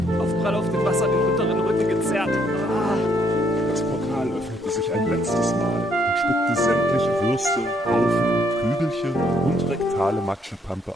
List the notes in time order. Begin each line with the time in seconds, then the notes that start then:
0.07 A1 A2 A4 C5
0.72 C2 C3 A4 C5
1.38 A1 A2 F4 A4
1.70 E4
2.03 A1 A2 D4 A4
2.25 C2 C3 C5
2.46 A1 A2 A4
2.67 A1 A2 C4 A4
3.01 F4
3.34 D4
3.98 C4
4.63 A4
4.94 A2 A3 A5
5.05 E2 E3 E5
5.26 A#1 F3 A#3 G4 D5
5.90 F4 F5
6.23 D4
6.56 F1 F3 A#3 F4 D5
6.88 G4
7.21 D5
7.44 F5
7.65 D5
7.84 A#1 F3 A#3 F4 D5
9.14 F1 F3 A#3 G4
9.46 F4
9.79 G4